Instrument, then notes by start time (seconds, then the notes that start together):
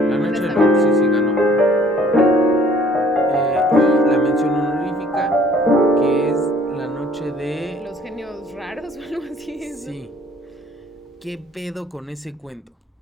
grand piano
Already playing: A3 D4 E4 F4 C5
0.56 G#3 D#4 F4 G4
0.61 C5
1.37 G#4 C5
1.58 A#4 D5
1.98 C5 D#5
2.13 A#3 D#4 F4 F#4
2.18 C#5
2.95 C5 D#5
3.16 C#5 F5
3.34 C#5 F5
3.55 D#5 F#5
3.71 A#3 D4 D#4 G4
3.76 C5
5.13 D#5 G5
5.32 D5 F5
5.53 C5 D#5
5.66 A#3 D4
5.71 F4 G4
5.76 A4